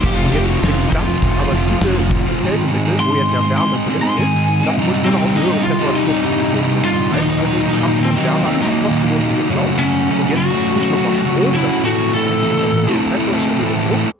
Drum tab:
CC |x---------------|----------------|----------------|----------------|
HH |----o---o---o---|----------------|----------------|----------------|
SD |----o--o--o-o---|----------------|----------------|----------------|
BD |o-----o-o-----o-|----------------|----------------|----------------|

CC |----------------|----------------|
HH |----------------|----------------|
SD |----------------|----------------|
BD |----------------|----------------|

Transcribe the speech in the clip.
Und jetzt will ich das, aber diese, dieses Kältemittel, wo jetzt ja Wärme drin ist, das muss ich nur noch auf ein höheres Temperaturniveau bringen. Das heißt also, ich habe schon Wärme einfach kostenlos mir geklaut und jetzt tue ich nochmal Strom dazu. Ja, ich nehme dann so einen Kompressor, ich erhöhe den Druck.